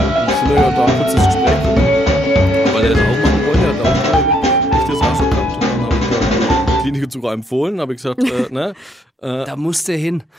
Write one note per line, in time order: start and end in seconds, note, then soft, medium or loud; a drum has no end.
0.00 0.15 E3 medium
0.00 0.16 G#3 medium
0.00 0.16 D4 medium
0.00 0.15 E4 medium
0.00 0.14 B4 medium
0.00 0.15 E5 loud
0.15 0.27 D4 soft
0.15 0.27 E4 medium
0.15 0.28 B4 medium
0.15 0.27 E5 loud
0.15 muted upright bass stroke medium
0.15 ride medium
0.27 0.39 D2 medium
0.27 0.45 G#3 medium
0.27 0.46 D4 medium
0.27 0.44 E4 medium
0.27 0.43 B4 medium
0.27 0.56 G#5 loud
0.27 snare loud
0.27 ride medium
0.44 0.53 C#2 medium
0.44 0.57 D4 soft
0.44 0.58 E4 soft
0.44 0.57 B4 medium
0.44 kick medium
0.44 ride medium
0.57 0.69 D2 loud
0.57 0.75 D3 medium
0.57 0.75 A3 medium
0.57 0.75 C4 medium
0.57 0.74 F#4 medium
0.57 0.73 A4 loud
0.57 0.87 F#5 loud
0.57 kick loud
0.57 ride medium
0.74 0.87 C4 soft
0.74 0.87 F#4 soft
0.74 0.87 A4 medium
0.74 muted upright bass stroke medium
0.74 ride medium
0.87 0.98 B2 loud
0.87 1.05 A3 medium
0.87 1.05 C4 medium
0.87 1.05 F#4 medium
0.87 1.04 A4 medium
0.87 1.17 E5 loud
0.87 snare loud
0.87 ride medium
1.05 1.16 C4 soft
1.05 1.17 F#4 medium
1.05 1.17 A4 medium
1.05 muted upright bass stroke medium
1.05 ride medium
1.17 1.28 F#2 medium
1.17 1.34 D3 medium
1.17 1.35 A3 medium
1.17 1.35 C4 medium
1.17 1.35 F#4 medium
1.17 1.34 A4 medium
1.17 1.34 F#5 loud
1.17 kick loud
1.17 ride medium
1.35 1.46 C4 medium
1.35 1.47 F#4 soft
1.35 1.47 A4 medium
1.35 1.47 F#5 loud
1.35 muted upright bass stroke medium
1.35 ride medium
1.47 1.58 D2 medium
1.47 1.64 A3 medium
1.47 1.65 C4 medium
1.47 1.64 F#4 medium
1.47 1.62 A4 medium
1.47 1.77 E5 medium
1.47 snare loud
1.47 ride medium
1.64 1.77 C4 soft
1.64 1.77 F#4 medium
1.64 1.76 A4 medium
1.64 muted upright bass stroke medium
1.64 kick medium
1.64 ride medium
1.76 1.87 A1 medium
1.76 1.94 A2 medium
1.76 1.94 E3 medium
1.76 1.94 G3 medium
1.76 1.93 C#4 medium
1.76 1.93 E4 medium
1.76 1.92 A4 loud
1.76 2.23 C#5 loud
1.76 kick loud
1.76 ride medium
1.93 2.03 G3 soft
1.93 2.04 C#4 soft
1.93 2.05 E4 soft
1.93 2.06 A4 medium
1.93 muted upright bass stroke medium
1.93 ride medium
2.05 2.17 D2 loud
2.05 2.23 G3 medium
2.05 2.23 C#4 medium
2.05 2.23 E4 medium
2.05 2.22 A4 medium
2.05 snare loud
2.05 ride loud
2.23 2.34 G3 medium
2.23 2.35 C#4 medium
2.23 2.35 E4 medium
2.23 2.35 A4 medium
2.23 2.79 C#5 medium
2.23 muted upright bass stroke medium
2.23 ride medium
2.35 2.47 F#2 medium
2.35 2.53 A2 medium
2.35 2.53 E3 medium
2.35 2.53 G3 loud
2.35 2.53 C#4 medium
2.35 2.53 E4 loud
2.35 2.52 A4 loud
2.35 kick loud
2.35 ride medium
2.53 2.64 G3 soft
2.53 2.65 C#4 medium
2.53 2.66 E4 medium
2.53 2.65 A4 medium
2.53 muted upright bass stroke medium
2.53 ride medium
2.65 2.76 G2 medium
2.65 2.83 G3 medium
2.65 2.83 C#4 medium
2.65 2.82 E4 medium
2.65 2.81 A4 medium
2.65 snare loud
2.65 ride medium
2.82 2.90 D2 loud
2.82 2.94 G3 medium
2.82 2.95 C#4 medium
2.82 2.94 E4 medium
2.82 2.95 A4 medium
2.82 2.87 A4 medium
2.82 kick medium
2.82 ride medium
2.94 3.06 E1 medium
2.94 3.12 E3 medium
2.94 3.12 G#3 medium
2.94 3.13 D4 medium
2.94 3.12 E4 medium
2.94 3.79 G#4 medium
2.94 3.10 B4 loud
2.94 kick loud
2.94 ride medium
3.12 3.23 D4 medium
3.12 3.24 E4 medium
3.12 3.24 B4 medium
3.12 muted upright bass stroke medium
3.12 ride medium
3.23 3.35 C#2 loud
3.23 3.41 G#3 medium
3.23 3.42 D4 medium
3.23 3.41 E4 medium
3.23 3.40 B4 medium
3.23 snare loud
3.23 ride medium
3.41 3.53 D4 medium
3.41 3.53 E4 medium
3.41 3.54 B4 medium
3.41 ride medium
3.53 3.65 G#1 medium
3.53 3.71 E3 medium
3.53 3.71 G#3 medium
3.53 3.72 D4 loud
3.53 3.71 E4 medium
3.53 3.70 B4 loud
3.53 kick loud
3.53 ride medium
3.71 3.82 D4 medium
3.71 3.83 E4 medium
3.71 3.83 B4 medium
3.71 muted upright bass stroke medium
3.71 ride medium
3.83 3.94 E1 medium
3.83 4.01 G#3 medium
3.83 4.01 D4 medium
3.83 4.01 E4 medium
3.83 4.00 B4 medium
3.83 4.12 E5 medium
3.83 snare medium
3.94 snare medium
4.01 4.13 D4 soft
4.01 4.13 E4 medium
4.01 4.13 B4 medium
4.01 muted upright bass stroke medium
4.01 snare loud
4.13 4.29 A1 medium
4.13 4.30 A2 medium
4.13 4.31 E3 medium
4.13 4.31 G3 medium
4.13 4.30 C#4 medium
4.13 4.30 E4 medium
4.13 4.29 A4 medium
4.13 4.30 G5 loud
4.13 kick loud
4.13 snare soft
4.13 closed hi-hat medium
4.30 4.41 E2 loud
4.30 4.41 G3 soft
4.30 4.42 C#4 soft
4.30 4.42 E4 soft
4.30 4.42 A4 medium
4.30 4.42 A5 medium
4.30 closed hi-hat medium
4.42 4.58 E2 loud
4.42 4.60 A2 medium
4.42 4.60 E3 medium
4.42 4.60 G3 medium
4.42 4.60 C#4 medium
4.42 4.59 E4 medium
4.42 4.58 A4 medium
4.42 4.71 G5 medium
4.42 snare loud
4.42 closed hi-hat loud
4.60 4.70 G2 medium
4.60 4.70 G3 soft
4.60 4.71 C#4 medium
4.60 4.71 E4 medium
4.60 4.72 A4 medium
4.60 snare soft
4.60 closed hi-hat medium
4.71 4.88 E2 medium
4.71 4.89 G3 medium
4.71 4.89 C#4 medium
4.71 4.89 E4 medium
4.71 4.88 A4 medium
4.71 4.89 A5 loud
4.71 kick loud
4.71 closed hi-hat medium
4.89 5.00 C#2 medium
4.89 5.00 G3 soft
4.89 5.00 C#4 soft
4.89 5.00 E4 medium
4.89 5.01 A4 medium
4.89 5.01 B5 loud
4.89 closed hi-hat medium
5.00 5.17 D#2 medium
5.00 5.19 A2 medium
5.00 5.19 E3 medium
5.00 5.19 G3 medium
5.00 5.19 C#4 medium
5.00 5.18 E4 medium
5.00 5.17 A4 medium
5.00 5.18 A5 loud
5.00 snare loud
5.00 closed hi-hat medium
5.18 5.30 G3 soft
5.18 5.31 C#4 medium
5.18 5.30 E4 medium
5.18 5.31 A4 medium
5.18 6.20 G#5 medium
5.18 kick medium
5.18 closed hi-hat medium
5.30 5.47 E1 medium
5.30 5.48 E3 medium
5.30 5.49 G#3 medium
5.30 5.49 D4 loud
5.30 5.48 E4 medium
5.30 5.47 B4 medium
5.30 kick loud
5.30 closed hi-hat medium
5.48 5.60 B1 medium
5.48 5.60 D4 soft
5.48 5.60 E4 soft
5.48 5.61 B4 soft
5.48 closed hi-hat medium
5.60 5.76 B1 medium
5.60 5.78 E3 medium
5.60 5.79 G#3 medium
5.60 5.79 D4 medium
5.60 5.78 E4 loud
5.60 5.77 B4 loud
5.60 snare loud
5.60 closed hi-hat medium
5.78 5.89 D2 medium
5.78 5.90 D4 medium
5.78 5.90 E4 medium
5.78 5.90 B4 medium
5.78 closed hi-hat medium
5.90 6.06 B1 medium
5.90 6.08 G#3 medium
5.90 6.08 D4 medium
5.90 6.08 E4 medium
5.90 6.07 B4 medium
5.90 kick loud
5.90 snare medium
6.01 snare medium
6.08 6.19 G#1 medium
6.08 6.20 D4 soft
6.08 6.20 E4 medium
6.08 6.20 B4 medium
6.08 snare medium
6.20 6.36 G#1 medium
6.20 6.38 E3 medium
6.20 6.38 G#3 medium
6.20 6.38 D4 medium
6.20 6.37 E4 medium
6.20 6.36 B4 loud
6.20 snare medium
6.31 snare loud
6.37 6.50 D4 soft
6.37 6.50 E4 medium
6.37 6.50 B4 medium
6.37 muted upright bass stroke medium
6.37 snare medium
6.49 6.60 A1 medium
6.49 6.60 A2 medium
6.49 6.60 E3 medium
6.49 6.61 G3 medium
6.49 6.61 C#4 medium
6.49 6.61 F#4 medium
6.49 6.61 B4 medium
6.49 6.59 A5 medium
6.49 kick loud
6.49 snare medium
6.67 6.79 A1 loud
6.67 6.77 A2 medium
6.67 6.77 E3 medium
6.67 6.77 G3 medium
6.67 6.77 C#4 medium
6.67 6.78 F#4 medium
6.67 6.78 B4 medium
6.67 6.78 A5 medium
6.67 kick loud
6.67 crash medium